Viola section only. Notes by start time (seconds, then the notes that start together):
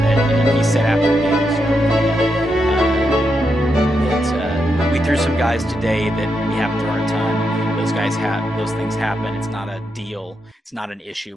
0.16 G#4 B4
0.45 G#4 B4
1.03 G#4 B4
1.31 G#4 B4
1.90 A4 C#5
2.19 A4 C#5
2.78 A4 C#5
3.11 A4 C#5
3.76 A4 D5
4.09 A4 D5
4.79 G#4 B4
5.17 G#4 B4
5.54 C#4